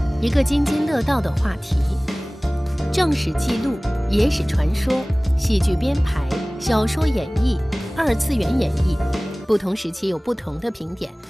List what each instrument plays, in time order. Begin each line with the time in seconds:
Already playing: fingered electric bass D2, upright piano D3 F3 A3 F4
0.30 kick, closed hi-hat
0.52 fingered electric bass C2
0.66 upright piano D3 F3 A3 F4, cross-stick, snare, closed hi-hat
1.01 fingered electric bass D2, closed hi-hat
1.37 kick, closed hi-hat
1.71 fingered electric bass C2, kick, closed hi-hat
2.08 cross-stick, snare, closed hi-hat
2.42 fingered electric bass C#2, upright piano F3 A3 D4 F4, closed hi-hat
2.78 fingered electric bass D2, upright piano D3 G3 A#3 F4, closed hi-hat
3.12 closed hi-hat
3.34 fingered electric bass C2, upright piano D3 G3 A#3 F4
3.48 cross-stick, snare, closed hi-hat
3.83 fingered electric bass A#1, upright piano D3 G3 A#3 F4, closed hi-hat
4.19 fingered electric bass D2, upright piano D3 G3 A3 E4, kick, closed hi-hat
4.54 fingered electric bass C2, kick, closed hi-hat
4.76 snare
4.90 cross-stick, snare, closed hi-hat
5.10 kick
5.24 fingered electric bass C#2, kick, closed hi-hat
5.44 kick
5.60 fingered electric bass D2, upright piano D3 F3 A3 F4, kick, closed hi-hat
5.95 nylon-string guitar F4, kick, closed hi-hat
6.16 fingered electric bass C2
6.31 upright piano D3 F3 A3 F4, cross-stick, snare, closed hi-hat
6.65 fingered electric bass D2, nylon-string guitar G4, closed hi-hat
7.01 nylon-string guitar A4, kick, closed hi-hat
7.23 nylon-string guitar A4
7.36 fingered electric bass C2, nylon-string guitar G4, kick, closed hi-hat
7.72 cross-stick, snare, closed hi-hat
8.07 fingered electric bass C#2, upright piano F3 A3 D4 F4, closed hi-hat
8.43 fingered electric bass D2, upright piano D3 G3 A#3 F4, closed hi-hat
8.77 nylon-string guitar F4, kick, closed hi-hat
8.99 fingered electric bass C2, upright piano D3 G3 A#3 F4
9.13 cross-stick, snare, closed hi-hat
9.34 closed hi-hat